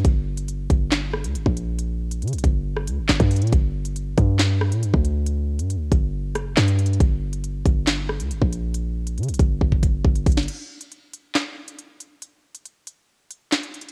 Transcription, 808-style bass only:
X:1
M:4/4
L:1/16
Q:1/4=138
K:Gm
V:1 name="808-style bass" clef=bass
G,,,6 G,,,4- G,,, D,, G,,, B,,,3- | B,,,4 D, B,,, G,,,4 D,, G,,, G,,, G,,2 B,, | G,,,6 G,,4- G,, B,, G,, D,,3- | D,,3 G,,3/2 D,,3/2 G,,,4 ^F,,,2 G,,4 |
G,,,6 G,,,4- G,,, D,, G,,, B,,,3- | B,,,4 D, B,,, G,,,2 G,,,4 G,,,2 G,,,2 | z16 | z16 |]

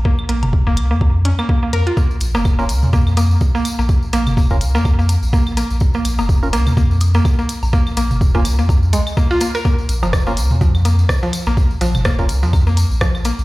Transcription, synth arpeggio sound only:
X:1
M:4/4
L:1/16
Q:"Swing 16ths" 1/4=125
K:Bbm
V:1 name="Synth arpeggio sound"
B, z B, z2 B, z B, z2 D B, B, B, B F | B, z2 B, z B, z2 B, z B, z2 B, z B, | z2 B, z B, z2 B, z B, z2 B, z B, z | z B, z B, z2 B, z B, z2 B, z B, z2 |
B, z B, z2 B, z B, z2 A, z B, F B, B | B, z2 F, z B, z2 F, z B, z2 F, z B, | z2 F, z B, z2 F, z B, z2 F, z B, z |]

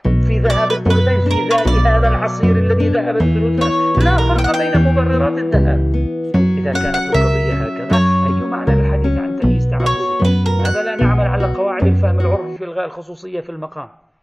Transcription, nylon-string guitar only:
X:1
M:2/4
L:1/8
Q:1/4=77
K:Bm
V:1 name="Nylon-string guitar"
B,, F, B, D | B,, F, B, D | E, B, G B, | E, B, G B, |
F, C ^A C | F, C ^A C | B, F B, F | B, F B, F |]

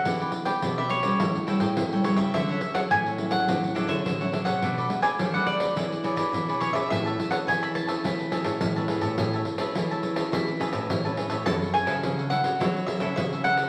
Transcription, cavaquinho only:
X:1
M:4/4
L:1/16
Q:1/4=105
K:A
V:1 name="Cavaquinho"
[E=GBd] [GBd] z [GBd] [EGBd] [GBd]2 [GBd] [EAc=g] z [EAcg] [Acg]2 [Acg] [EAcg] [Acg] | [DAcf] [Acf] z [Acf] [DAcf] [Acf]2 [Acf] [DAcf] z [DAcf] [Acf]2 [Acf] [DAcf] [Acf] | [DABd] [ABd] z [ABd] [DABd] [ABd]2 [ABd] [EGBd] z [EGBd] [GBd]2 [GBd] [EGBd] [GBd] | [Gca] [cea] z [cea] [Gcea] [cea]2 [cea] [Gcea] z [Gcea] [cea]2 [cea] [Gcea] [cea] |
[Gcea] [cea] z [cea] [Gcea] [cea]2 [cea] [Gcea] z [Gcea] [cea]2 [cea] [Gcea] [cea] | [K:F#m] [EAcf]2 [EAcf] [EAcf] z [Acf] [EAcf] [Acf] [EAcf]3 [EAcf] z [Acf] [EAcf] [Acf] |]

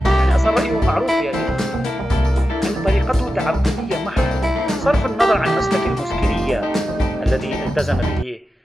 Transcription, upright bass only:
X:1
M:4/4
L:1/16
Q:1/4=116
K:Cmix
V:1 name="Upright bass" clef=bass
C,,3 z3 G,, z4 C, z C, z =B,,, | C,,3 z3 C,, z2 C, z C,, z4 | C,,3 z3 G,, z2 C, z B,, z C, z E,,, | F,,,3 z3 F,,, z F,, z _E,, E,, F,, F,,, z =B,,, |]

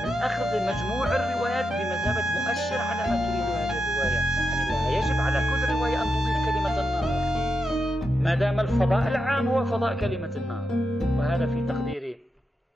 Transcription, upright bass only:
X:1
M:12/8
L:1/8
Q:3/8=60
K:Bb
V:1 name="Upright bass" clef=bass
B,,,2 B,,, F,,3 F,,3 B,,,3 | F,,,2 F,,, C,,3 C,,3 F,,,3 | C,,2 C,, G,,3 G,,3 C,,3 |]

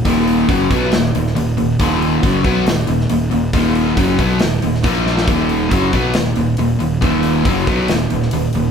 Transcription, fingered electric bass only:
X:1
M:4/4
L:1/8
Q:1/4=138
K:Ebm
V:1 name="Fingered electric bass" clef=bass
E,,,2 G,,, C,, E,,, E,,, E,,, E,,, | E,,,2 G,,, C,, E,,, E,,, E,,, E,,, | E,,,2 G,,, C,, E,,, E,,, B,,,2 | E,,,2 G,,, C,, E,,, E,,, E,,, E,,, |
E,,,2 G,,, C,, E,,, E,,, E,,, E,,, |]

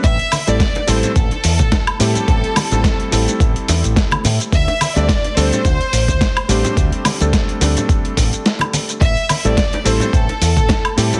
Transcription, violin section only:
X:1
M:4/4
L:1/16
Q:"Swing 16ths" 1/4=107
K:Am
V:1 name="Violin section"
e3 d3 c2 A6 A2- | A8- A2 z6 | e3 d3 c8 c2- | c2 z12 z2 |
e2- e/2 e/2 d3 c2 A6 A2 |]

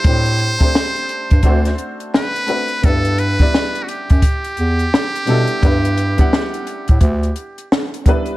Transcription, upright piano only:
X:1
M:4/4
L:1/16
Q:"Swing 16ths" 1/4=86
K:G
V:1 name="Upright piano"
[A,CDGc]3 [A,CDGc]4- [A,CDGc] [A,CDFc]4- [A,CDFc] z [A,CDFB]2 | [G,B,DEB]3 [G,B,DEd]6- [G,B,DEd] z4 [G,B,DEA]2 | [G,B,DEB]3 [G,B,DEf]6- [G,B,DEf] z4 [G,B,DEB]2 |]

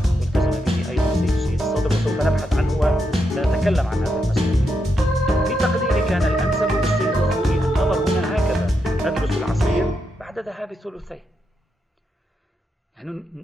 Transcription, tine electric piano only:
X:1
M:4/4
L:1/16
Q:"Swing 16ths" 1/4=97
K:Fmix
V:1 name="Tine electric piano"
F, z [G,A,E] [A,E] z2 [G,A,E] z [A,E] F, [G,A,E] z [A,E] F, [G,A,E] z | F, z [G,A,E] [A,E] z2 [G,A,E] z [A,E] F, [G,A,E] z [A,E] F, [G,A,E] z | F, z [G,A,E] [A,E] z2 [G,A,E] z [A,E] F, [G,A,E] z [A,E] F, [G,A,E] z | F, z [G,A,E] [A,E] z2 [G,A,E] z [A,E] F, [G,A,E] z [A,E] F, [G,A,E]2 |
z16 |]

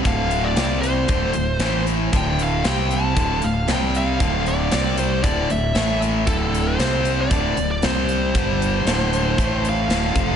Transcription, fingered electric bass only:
X:1
M:4/4
L:1/8
Q:1/4=116
K:Dm
V:1 name="Fingered electric bass" clef=bass
D,,,2 C,,2 D,,, D,,, A,,,2 | D,,,2 C,,2 D,,, D,,, C,,2 | D,,,2 C,,2 D,,, D,,, A,,,2 | D,,,2 C,,2 D,,, D,,, C,,2 |
G,,,2 D,,,2 A,,,2 D,,, F,,, |]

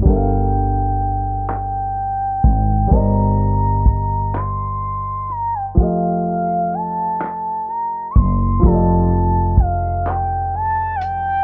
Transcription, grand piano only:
X:1
M:6/8
L:1/8
Q:3/8=42
K:Gm
V:1 name="Grand piano"
[G,DAB=ef]6 | [G,GBcde]6 | [F,A,FGe]6 | [F,FGAde]6 |]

